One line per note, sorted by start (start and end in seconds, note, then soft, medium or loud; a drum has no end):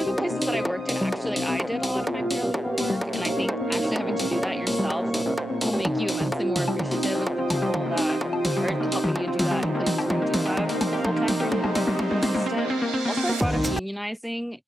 0.00 0.15 C4 medium
0.00 0.14 G4 medium
0.00 2.03 C5 medium
0.00 2.03 D#5 medium
0.00 0.16 G5 medium
0.00 2.03 D#6 medium
0.06 0.14 C2 medium
0.06 0.15 G4 medium
0.18 0.86 C4 medium
0.18 0.27 C4 medium
0.18 0.79 D#4 loud
0.18 0.86 G4 medium
0.18 0.86 C5 medium
0.18 5.81 F5 medium
0.18 kick loud
0.30 0.38 C2 medium
0.30 0.35 A#3 medium
0.42 0.50 C2 medium
0.42 0.53 C4 medium
0.42 open hi-hat loud
0.54 0.61 C2 medium
0.54 0.65 G4 medium
0.65 0.74 C4 medium
0.65 kick loud
0.77 0.86 C4 medium
0.89 0.97 C2 medium
0.89 2.04 C4 medium
0.89 1.00 C4 medium
0.89 2.04 G4 medium
0.89 2.04 C5 medium
0.89 open hi-hat loud
1.01 1.09 C2 medium
1.01 1.12 G3 loud
1.12 1.21 G4 medium
1.12 kick loud
1.24 1.32 C2 medium
1.24 1.29 A#3 medium
1.36 1.44 C2 medium
1.36 1.47 D#4 medium
1.36 open hi-hat loud
1.48 1.56 C2 medium
1.48 1.56 C4 medium
1.60 1.68 C5 loud
1.60 kick loud
1.72 1.80 C4 medium
1.83 1.91 C2 loud
1.83 1.95 C4 medium
1.83 open hi-hat loud
1.95 2.03 C2 medium
1.95 2.04 G4 medium
2.07 2.75 A#3 medium
2.07 2.15 C4 medium
2.07 2.75 F4 medium
2.07 2.50 F4 loud
2.07 2.75 A#4 medium
2.07 5.81 A#4 medium
2.07 5.81 C#5 medium
2.07 5.81 C#6 loud
2.07 kick loud
2.19 2.27 C2 medium
2.19 2.24 A#3 medium
2.31 2.38 C2 medium
2.31 2.42 C#4 medium
2.31 open hi-hat loud
2.42 2.50 C2 medium
2.42 2.54 G4 medium
2.54 2.63 C4 medium
2.54 3.39 G4 loud
2.54 kick loud
2.66 2.74 C4 medium
2.78 2.86 C2 medium
2.78 3.93 A#3 medium
2.78 2.89 C4 medium
2.78 3.93 F4 medium
2.78 3.93 A#4 medium
2.78 open hi-hat loud
2.90 2.97 C2 medium
2.90 3.01 G3 loud
3.01 3.10 G4 medium
3.01 kick loud
3.13 3.21 C2 medium
3.13 3.18 A#3 medium
3.13 open hi-hat medium
3.25 3.33 C2 medium
3.25 3.36 D#4 medium
3.25 open hi-hat loud
3.37 3.45 C2 medium
3.37 3.45 C#4 medium
3.49 3.92 D#4 medium
3.49 3.57 C5 loud
3.49 kick loud
3.61 3.69 C4 medium
3.72 3.80 C2 medium
3.72 3.84 C4 medium
3.72 open hi-hat loud
3.84 3.92 C2 medium
3.84 3.93 G4 medium
3.96 4.64 A#3 medium
3.96 4.04 C4 medium
3.96 4.57 C#4 loud
3.96 4.64 F4 medium
3.96 4.64 A#4 medium
3.96 kick loud
4.08 4.16 C2 medium
4.08 4.13 A#3 medium
4.19 4.27 C2 medium
4.19 4.31 C#4 medium
4.19 open hi-hat loud
4.31 4.39 C2 medium
4.31 4.43 G4 medium
4.43 4.52 C4 medium
4.43 kick loud
4.55 4.63 C4 medium
4.67 4.75 C2 loud
4.67 5.47 A#3 medium
4.67 4.78 C4 medium
4.67 5.47 F4 medium
4.67 5.47 A#4 medium
4.67 open hi-hat loud
4.79 4.86 C2 medium
4.79 4.90 G3 loud
4.90 4.99 G4 medium
4.90 kick loud
5.02 5.10 C2 medium
5.02 5.07 A#3 medium
5.14 5.22 C2 medium
5.14 5.25 D#4 medium
5.14 open hi-hat loud
5.26 5.34 C2 medium
5.26 5.34 C#4 medium
5.38 5.46 C5 loud
5.38 kick loud
5.50 5.58 A#3 medium
5.50 5.58 C4 medium
5.50 5.58 F4 medium
5.50 5.58 A#4 loud
5.61 5.69 C2 medium
5.61 5.70 A#3 medium
5.61 5.73 C4 medium
5.61 5.70 F4 medium
5.61 5.70 A#4 loud
5.61 open hi-hat loud
5.73 5.81 G1 medium
5.73 5.82 G4 medium
5.85 6.53 C4 medium
5.85 5.93 C4 medium
5.85 6.28 D#4 loud
5.85 6.53 G4 medium
5.85 9.59 C5 medium
5.85 6.53 C5 medium
5.85 9.59 D#5 medium
5.85 9.59 G5 medium
5.85 9.59 D#6 loud
5.85 kick loud
5.85 mid tom soft
5.85 riser medium
5.85 low woodblock medium
5.97 6.05 C2 medium
5.97 6.02 A#3 medium
6.08 6.16 C2 medium
6.08 6.20 C4 medium
6.08 open hi-hat loud
6.20 6.28 C2 medium
6.20 6.32 G4 medium
6.20 mid tom soft
6.32 6.41 C4 medium
6.32 6.77 F4 medium
6.32 kick loud
6.44 6.52 C4 medium
6.56 6.64 C2 medium
6.56 6.78 C4 medium
6.56 6.67 C4 medium
6.56 6.78 G4 medium
6.56 6.78 C5 medium
6.56 open hi-hat loud
6.56 mid tom medium
6.68 6.75 C2 medium
6.68 6.78 G3 medium
6.68 low woodblock medium
6.79 6.88 C4 medium
6.79 7.47 C4 medium
6.79 7.23 D#4 loud
6.79 7.47 G4 medium
6.79 7.47 C5 medium
6.79 kick loud
6.79 mid tom medium
6.91 6.99 C2 medium
6.91 6.96 A#3 medium
6.91 open hi-hat medium
7.03 7.11 C2 medium
7.03 7.14 C4 medium
7.03 open hi-hat loud
7.15 7.23 C2 medium
7.15 7.26 G4 medium
7.27 7.35 C4 medium
7.27 7.72 F4 medium
7.27 kick loud
7.38 7.47 C4 medium
7.50 7.58 C2 loud
7.50 7.62 C4 medium
7.50 7.72 C4 medium
7.50 7.72 G4 medium
7.50 7.72 C5 medium
7.50 open hi-hat loud
7.50 mid tom medium
7.50 low woodblock soft
7.62 7.70 C2 medium
7.62 7.72 G3 loud
7.74 7.82 C4 medium
7.74 8.42 C4 medium
7.74 8.17 D#4 loud
7.74 8.42 G4 medium
7.74 8.42 C5 medium
7.74 kick loud
7.74 mid tom medium
7.86 7.94 C2 medium
7.86 7.91 A#3 medium
7.97 8.05 C2 medium
7.97 8.09 C4 medium
7.97 open hi-hat loud
8.09 8.17 C2 medium
8.09 8.21 G4 medium
8.21 8.30 C4 medium
8.21 8.67 F4 medium
8.21 kick loud
8.33 8.41 C4 medium
8.33 low woodblock medium
8.45 8.53 C2 medium
8.45 8.66 C4 medium
8.45 8.56 C4 medium
8.45 8.66 G4 medium
8.45 8.66 C5 medium
8.45 open hi-hat loud
8.45 mid tom medium
8.57 8.64 C2 medium
8.57 8.66 G3 loud
8.68 8.77 C4 medium
8.68 9.36 C4 medium
8.68 9.12 D#4 loud
8.68 9.36 G4 medium
8.68 9.36 C5 medium
8.68 kick loud
8.68 mid tom medium
8.80 8.88 C2 medium
8.80 8.85 A#3 medium
8.92 9.00 C2 medium
8.92 9.03 C4 medium
8.92 open hi-hat loud
9.04 9.12 C2 medium
9.04 9.15 G4 medium
9.04 mid tom medium
9.16 9.24 C4 medium
9.16 9.61 F4 loud
9.16 kick loud
9.16 low woodblock medium
9.27 9.36 C4 medium
9.39 9.47 C2 medium
9.39 9.50 C4 medium
9.39 9.61 C4 medium
9.39 9.61 G4 medium
9.39 9.61 C5 medium
9.39 open hi-hat loud
9.39 mid tom medium
9.51 9.59 C2 medium
9.51 9.61 G3 loud
9.63 10.08 C4 medium
9.63 9.71 C4 medium
9.63 10.06 D#4 loud
9.63 10.08 G4 medium
9.63 12.43 A#4 medium
9.63 10.08 C5 medium
9.63 12.43 F5 medium
9.63 kick loud
9.63 mid tom medium
9.75 9.83 C2 medium
9.75 9.80 A#3 medium
9.86 9.94 C2 medium
9.86 9.98 C4 medium
9.86 open hi-hat loud
9.86 mid tom medium
9.98 10.06 C2 medium
9.98 10.08 G4 medium
9.98 low woodblock medium
10.10 10.19 C4 medium
10.10 10.55 C4 medium
10.10 10.54 D#4 loud
10.10 10.55 G4 medium
10.10 10.55 C5 medium
10.10 kick loud
10.10 mid tom medium
10.22 10.27 A#3 medium
10.34 10.42 C2 medium
10.34 10.45 C4 medium
10.34 open hi-hat loud
10.34 mid tom medium
10.46 10.53 C2 medium
10.46 10.55 G4 medium
10.57 10.66 C4 medium
10.57 11.03 C4 medium
10.57 11.01 D#4 loud
10.57 11.03 G4 medium
10.57 11.03 C5 medium
10.57 kick loud
10.57 mid tom medium
10.69 10.77 C2 medium
10.69 10.74 A#3 medium
10.69 open hi-hat medium
10.81 10.89 C2 medium
10.81 10.92 C4 medium
10.81 open hi-hat loud
10.81 mid tom medium
10.81 low woodblock medium
10.93 11.01 C2 medium
10.93 11.03 G4 medium
11.05 11.13 C4 medium
11.05 11.50 C4 medium
11.05 11.48 D#4 loud
11.05 11.50 G4 medium
11.05 11.50 C5 medium
11.05 kick loud
11.05 mid tom medium
11.16 11.22 A#3 medium
11.28 11.36 C2 medium
11.28 11.39 C4 medium
11.28 open hi-hat loud
11.28 mid tom medium
11.40 11.48 C2 medium
11.40 11.50 G4 medium
11.52 11.74 C4 medium
11.52 11.60 C4 medium
11.52 11.74 D#4 loud
11.52 11.74 G4 medium
11.52 11.74 C5 medium
11.52 kick loud
11.52 mid tom medium
11.64 11.72 C2 medium
11.64 11.69 A#3 medium
11.64 mid tom medium
11.64 low woodblock medium
11.75 11.83 C2 loud
11.75 11.84 C4 medium
11.75 11.97 C4 medium
11.75 11.97 D#4 loud
11.75 11.97 G4 medium
11.75 11.97 C5 medium
11.75 open hi-hat loud
11.75 mid tom medium
11.87 11.95 C2 medium
11.87 11.92 A#3 medium
11.87 mid tom medium
11.99 12.08 C4 medium
11.99 12.21 C4 medium
11.99 12.21 D#4 loud
11.99 12.21 G4 medium
11.99 12.21 C5 medium
11.99 kick loud
11.99 mid tom loud
12.11 12.16 A#3 medium
12.11 mid tom medium
12.23 12.31 C2 medium
12.23 12.31 C4 medium
12.23 12.44 C4 medium
12.23 12.44 D#4 loud
12.23 12.44 G4 medium
12.23 12.44 C5 medium
12.23 open hi-hat loud
12.23 mid tom loud
12.34 12.42 C2 medium
12.34 12.40 A#3 medium
12.34 mid tom medium
12.46 12.55 C4 medium
12.46 reverse cymbal medium
12.58 12.63 A#3 medium
12.70 12.78 C4 medium
12.82 12.87 A#3 medium
12.94 13.02 C4 medium
13.05 13.10 A#3 medium
13.17 13.26 C4 medium
13.29 13.34 A#3 medium
13.40 13.79 D#3 loud
13.40 13.49 C4 medium
13.40 13.79 C4 medium
13.40 13.79 D#4 loud
13.40 13.79 G4 medium
13.40 13.79 C5 medium
13.40 kick loud
13.40 crash loud
13.40 impact medium
13.40 low woodblock medium
13.40 shaker medium
13.53 13.60 C2 medium
13.53 13.58 A#3 medium
13.64 13.72 C2 medium
13.64 13.76 C4 medium
13.64 open hi-hat loud
13.64 shaker loud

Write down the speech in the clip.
of the places that i worked in actually like i did a lot of my paralegal work and i think actually having to do that yourself will make you immensely more appreciative of the people that are helping you do that in places where you do have a full time paralegal or legal assistant. Also, I brought up unionizing,